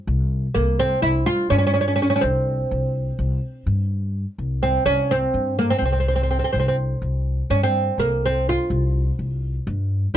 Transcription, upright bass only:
0.07 0.45 C2 medium
0.56 0.94 C2 medium
1.02 1.22 C2 medium
1.51 2.08 G2 medium
2.23 2.61 C2 medium
2.71 3.09 C2 medium
3.19 3.38 C2 medium
3.66 4.24 G2 medium
4.38 4.77 C2 medium
4.85 5.24 C2 medium
5.34 5.72 G2 medium
5.82 6.40 C2 medium
6.54 6.93 C2 medium
7.02 7.40 C2 medium
7.50 7.89 G2 loud
7.98 8.56 C2 medium
8.70 9.09 C2 medium
9.19 9.57 C2 medium
9.67 10.05 G2 loud

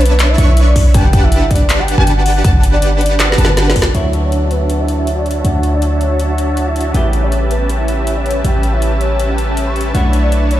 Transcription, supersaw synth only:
0.00 0.36 D4 medium
0.00 0.36 B4 medium
0.00 0.36 C#5 medium
0.00 0.36 E5 medium
0.00 0.36 A5 loud
0.38 0.92 D4 medium
0.38 0.92 B4 medium
0.38 0.92 C#5 medium
0.38 0.92 E5 medium
0.38 0.92 C#6 loud
0.94 1.96 D4 medium
0.94 1.96 G4 medium
0.94 1.96 B4 medium
0.94 1.96 F#5 medium
0.94 1.96 A5 medium
1.98 2.42 D4 medium
1.98 2.42 G4 medium
1.98 2.42 B4 medium
1.98 2.42 F#5 medium
2.44 3.36 D4 loud
2.44 3.36 G4 medium
3.38 3.92 D4 medium
3.38 3.92 G4 medium
3.38 3.92 B4 medium
3.38 3.92 F#5 medium
3.38 3.92 A5 loud
3.94 6.92 D4 medium
3.94 6.92 F#4 medium
3.94 6.92 C#5 medium
3.94 6.92 E5 medium
3.94 6.92 A5 medium
6.94 9.92 C#4 medium
6.94 9.92 G4 medium
6.94 9.92 B4 medium
6.94 9.92 E5 medium
6.94 9.92 A5 medium
9.95 10.60 D4 medium
9.95 10.60 B4 medium
9.95 10.60 C#5 medium
9.95 10.60 E5 medium
9.95 10.60 A5 medium

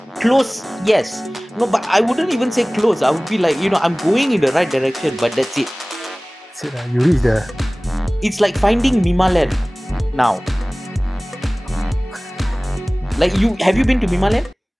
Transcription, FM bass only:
0.05 0.27 F#1 medium
0.29 0.51 F#1 medium
0.53 0.75 F#1 medium
1.49 1.82 F#1 loud
1.84 2.06 F#1 loud
2.32 2.67 A1 medium
2.69 3.02 F#1 loud
3.04 3.26 E1 medium
3.28 3.50 F#1 loud
3.52 3.87 F#1 loud
3.89 4.11 F#1 loud
4.13 4.35 F#1 loud
4.37 4.59 F#1 medium
5.33 5.66 F#1 loud
5.68 5.90 F#1 loud
5.92 6.14 F#2 loud
7.12 7.34 F#1 medium
7.84 8.06 E1 loud
8.56 8.91 F#1 medium
9.17 9.39 F#1 loud
9.41 9.63 F#1 loud
9.89 9.98 F#1 loud
10.48 10.70 F#1 medium
10.96 11.18 F#1 loud
11.68 11.90 E1 loud
12.40 12.75 F#1 medium
13.01 13.23 F#1 loud
13.25 13.47 F#1 loud
13.73 13.82 F#1 medium
13.84 14.30 F#1 medium

